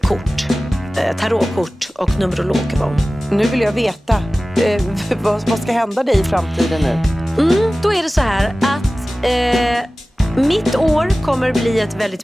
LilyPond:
<<
  \new Staff \with { instrumentName = "Fingered electric bass" } { \clef bass \time 9/8 \key e \minor \tempo 4. = 89 fis,8 d,4 fis,2 r4 | d,8 d,4 d8 d,2 r8 | a,,8 fis,4 a,,2 r4 | e,8 e,4 e8 e,2 r8 |
b,,8 g,4 b,,2 r4 | a,,8 a,,4 a,8 a,,2 r8 | }
  \new DrumStaff \with { instrumentName = "Drums" } \drummode { \time 9/8 <hh bd>8 <hh bd sn>8 <hh sn>8 <hh bd>8 hh8 hh8 <hh sn>8 hh8 hh8 | <hh bd>8 hh8 <hh sn>8 <hh bd>8 <hh bd>8 hh8 <hh sn>8 <hh sn>8 hh8 | <hh bd>8 <hh bd>8 <hh sn>8 <hh bd>8 hh8 hh8 <hh sn>8 hh8 hh8 | <hh bd>8 hh8 <hh sn>8 <hh bd>8 <hh bd>8 hh8 <hh sn>8 <hh sn>8 hh8 |
<hh bd>8 <hh bd>8 <hh sn>8 <hh bd>8 <hh sn>8 hh8 <hh sn>8 hh8 hh8 | <hh bd>8 hh8 <hh sn>8 <hh bd>8 <hh bd sn>8 hh8 <hh sn>8 hh8 <hh sn>8 | }
>>